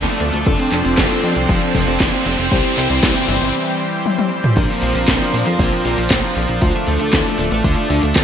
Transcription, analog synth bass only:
0.21 D2
0.34 D2
0.47 F1
0.72 F1
0.85 F1
0.98 F1
1.23 F2
1.36 C2
1.49 F1
1.75 F1
1.88 F1
2.00 F1
2.26 F1
2.39 F1
2.52 C2
2.77 C2
2.90 C2
3.03 C2
3.29 G1
3.42 G1
4.57 A#1
4.82 A#1
4.95 A#1
5.08 A#1
5.34 A#2
5.47 F2
5.59 A#1
5.85 A#1
5.98 A#1
6.11 A#1
6.36 A#1
6.49 A#1
6.62 D2
6.88 D2
7.00 D2
7.13 D2
7.39 D1
7.52 A1
7.64 D2
7.90 D2
8.03 D2
8.16 D2

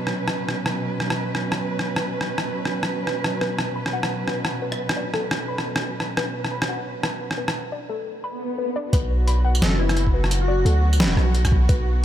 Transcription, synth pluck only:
3.41 B4
3.76 B5
3.93 F#5
4.27 B4
4.62 B4
4.97 D5
5.14 A4
5.48 B5
6.17 B4
6.51 B5
6.69 F#5
7.03 B4
7.38 B4
7.72 D5
7.89 A4
8.24 B5
8.58 B4
8.76 D5
8.93 B4
9.27 B5
9.45 F#5
9.79 B4
10.14 B4
10.48 D5
10.66 A4
11.00 B5
11.69 B4

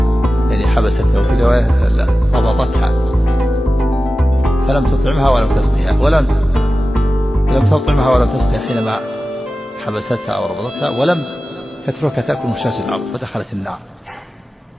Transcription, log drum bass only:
Already playing: A1
0.24 A1
0.64 A1
1.03 A1
1.29 G1
1.43 A1
1.69 C2
1.82 A1
2.08 A1
2.22 G1
2.34 A1
2.74 A1
3.13 A1
3.66 G1
4.19 C2
4.45 F1
4.85 F1
5.24 F1
5.50 F1
5.64 G1
5.90 G#1
6.03 G1
6.29 G1
6.43 F1
6.55 G1
6.95 G1
7.34 G1
7.61 G2
7.87 G1
8.13 A1
8.40 G1

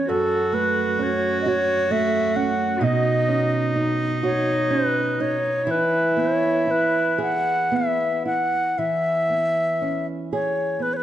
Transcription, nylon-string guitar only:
Already playing: E3 B3 C#4 G#4
0.09 F#2
0.52 A3
0.99 C#4
1.46 F#4
1.90 A3
2.36 C#4
2.81 B2
3.28 C#4
3.76 D#4
4.23 F#4
4.70 C#4
5.20 D#4
5.67 E3
6.17 B3
6.67 E4
7.18 G#4
7.71 B3
8.25 E4
8.79 E3
9.30 B3
9.81 C#4
10.33 G#4
10.79 B3

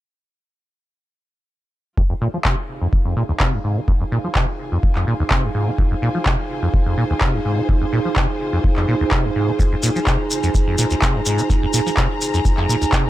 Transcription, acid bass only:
1.98 F2
2.10 F2
2.21 A#2
2.34 F3
2.45 C3
2.81 F2
3.05 F2
3.17 A#2
3.29 D#2
3.40 C3
3.53 G2
3.64 G#2
3.77 C3
3.88 F2
4.01 F2
4.12 A#2
4.24 F3
4.36 C3
4.72 F2
4.96 F2
5.07 A#2
5.20 D#2
5.31 C3
5.43 G2
5.55 G#2
5.67 C3
5.78 F2
5.91 F2
6.02 A#2
6.15 F3
6.26 C3
6.62 F2
6.86 F2
6.97 A#2
7.10 D#2
7.21 C3
7.34 G2
7.45 G#2
7.58 C3
7.69 F2
7.82 F2
7.93 A#2
8.05 F3
8.17 C3
8.53 F2
8.77 F2
8.88 A#2
9.01 D#2
9.12 C3
9.24 G2
9.36 G#2
9.48 C3
9.59 F2
9.72 F2
9.83 A#2
9.96 F3
10.07 C3
10.43 F2
10.67 F2
10.78 A#2
10.91 D#2
11.02 C3
11.15 G2
11.26 G#2
11.39 C3
11.50 F2
11.63 F2
11.74 A#2
11.86 F3
11.98 C3
12.34 F2
12.58 F2
12.69 A#2
12.82 D#2
12.93 C3
13.05 G2

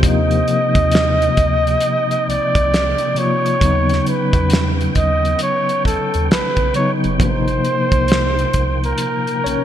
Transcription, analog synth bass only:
0.04 D#2
0.76 D#2
1.38 D2
2.28 C2
2.56 C2
3.62 D#2
4.34 E2
4.97 D#2
5.86 D#2
6.15 D#2
6.32 B1
6.58 B1
7.05 F#1
7.20 G#1
7.92 C2
8.55 C2
9.46 A#1

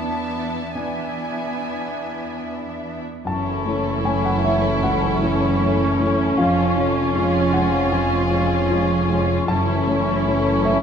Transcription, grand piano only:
Already playing: E2
0.75 B3 E4 D5
3.25 F#2 A5
3.65 A3 E4 C#5
4.04 A3 E4 C#5 G#5
4.25 F#5
4.43 A3 E4 C#5 E5
4.82 C#2 F#5
5.21 A3 E4 C#5
5.60 A3 E4 C#5
6.00 A3 E4 C#5
6.37 F2 F5
6.76 F3 F4 C#5
7.15 G#3 F4 C#5
7.53 F3 G#3 C#5 F#5
7.92 F2 G#5
8.31 G#3 F4 C#5
8.71 G#3 F4 C#5
9.09 G#3 F4 C#5
9.48 F#2 A5
9.87 A3 E4 C#5
10.26 A3 E4 C#5
10.65 A3 E4 C#5 E5

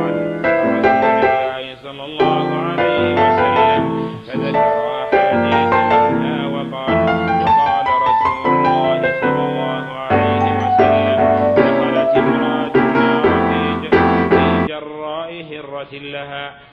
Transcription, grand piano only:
Already playing: E3 G#3 D4 F4 B4 D5 F5
0.44 E4 B4 C5 E5
0.63 A2 G3 C4
0.84 G4 C5 E5 G5
1.02 A4 C5 E5 A5
1.22 G4 C5 E5 G5
2.19 D3 F3 C4 G4 G5
2.78 F4 B4 D5 F5
2.97 G2 F3 B3
3.17 A4 E5 F5 A5
3.37 B4 F5 G5 B5
3.56 A4 E5 F5 A5
3.75 C3 E3 A3
4.34 C3 E3 A3
4.54 A4 D5 E5 A5
5.12 G4 C5 D5 G5
5.31 G2 F3 A#3
5.52 A#4 F5 G5 A#5
5.72 C5 G5 A5 C6
5.90 A4 D5 F5 A5
6.09 C3 E3 A#3
6.87 F2 E3 A3 E5
7.07 F5
7.28 G5
7.47 A5
7.66 G5
7.86 B5
8.06 A5
8.21 B5
8.25 C6
8.44 D3 F3 C4 B5
8.65 G5
8.84 E5
9.03 C5
9.22 D3 F#3 C4 B4
10.10 G2 A3 B3 D4 F#4
10.78 G2 A3 B3 D4 G4
11.17 G2 A3 B3 D4 F#4
11.56 C3 A#3 C#4 E4 G4
12.15 C3 A#3 C#4 E4 G4
12.25 C3 A#3 C#4 E4 A#4
12.74 C3 A#3 C#4 E4 G4
12.94 C3 A#3 C#4 E4 A#4
13.23 F2 A3 B3 C4 E4 G4
13.92 F2 A3 B3 C4 E4 G4
14.31 F2 A3 B3 C4 E4 G4

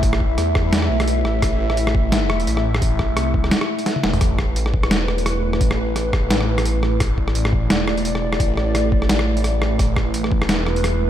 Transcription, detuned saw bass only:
Already playing: A1
0.38 E2
0.90 B1
1.25 A1
1.42 A1
2.47 A1
3.17 C2
4.04 E1
4.22 A1
4.91 E1
5.61 A1
6.31 A1
7.00 A1
7.70 E1
8.40 A1
9.09 A1
9.79 A1
10.49 E1

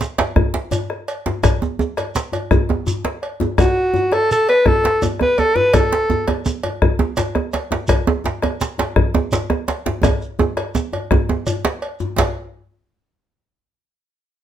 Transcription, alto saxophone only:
3.60 F#4
4.13 A4
4.32 A4
4.49 B4
4.67 A4
5.22 B4
5.39 A4
5.56 B4
5.74 A4

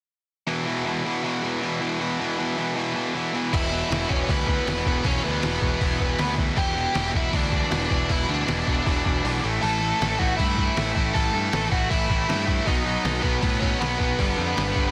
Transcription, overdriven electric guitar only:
0.47 E2 B2 E3
0.66 E2 B2 E3
0.86 E2 B2 E3
1.05 E2 B2 E3
1.24 E2 B2 E3
1.43 E2 B2 E3
1.61 E2 B2 E3
1.81 E2 B2 E3
2.00 E2 B2 E3
2.20 E2 B2 E3
2.38 E2 B2 E3
2.57 E2 B2 E3
2.76 E2 B2 E3
2.95 E2 B2 E3
3.15 E2 B2 E3
3.33 E2 B2 E3
3.52 E2 B2 E3
3.71 E2 B2 E3
3.89 E2 B2 E3
4.09 E2 B2 E3
4.28 E2 B2 E3
4.48 E2 B2 E3
4.67 E2 B2 E3
4.86 E2 B2 E3
5.05 E2 B2 E3
5.24 E2 B2 E3
5.43 E2 B2 E3
5.62 E2 B2 E3
5.81 E2 B2 E3
6.00 E2 B2 E3
6.18 E2 B2 E3
6.38 E2 B2 E3
6.56 E2 B2 E3
6.76 E2 B2 E3
6.95 E2 B2 E3
7.13 E2 B2 E3
7.32 E2 B2 E3
7.51 E2 B2 E3
7.70 E2 B2 E3
7.89 E2 B2 E3
8.08 E2 B2 E3
8.27 E2 B2 E3
8.47 E2 B2 E3
8.66 E2 B2 E3
8.85 E2 B2 E3
9.04 E2 B2 E3
9.24 E2 B2 E3
9.43 A2 E3 A3
9.62 A2 E3 A3
9.80 A2 E3 A3
10.00 A2 E3 A3
10.20 A2 E3 A3
10.38 A2 E3 A3
10.56 A2 E3 A3
10.75 A2 E3 A3
10.95 A2 E3 A3
11.15 A2 E3 A3
11.34 A2 E3 A3
11.53 A2 E3 A3
11.72 A2 E3 A3
11.90 A2 E3 A3
12.09 A2 E3 A3
12.28 A2 E3 A3
12.47 A2 E3 A3
12.66 B2 F#3 B3
12.84 B2 F#3 B3
13.04 B2 F#3 B3
13.22 B2 F#3 B3
13.42 B2 F#3 B3
13.61 B2 F#3 B3
13.80 B2 F#3 B3
13.99 B2 F#3 B3
14.19 G2 D3 G3
14.37 G2 D3 G3
14.56 G2 D3 G3
14.75 G2 D3 G3

